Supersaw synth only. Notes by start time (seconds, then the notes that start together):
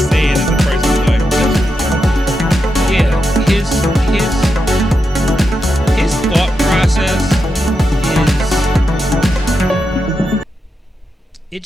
0.12 D4 F#4 A4
0.83 D4 F#4 A4
1.32 D4 F#4 A4
2.03 C#4 F#4 A4
2.75 C#4 F#4 A4
3.95 C#4 F#4 A4
4.67 C#4 F#4 A4
5.87 D4 F#4 A4
6.59 D4 F#4 A4
7.79 D4 F#4 A4
8.51 D4 F#4 A4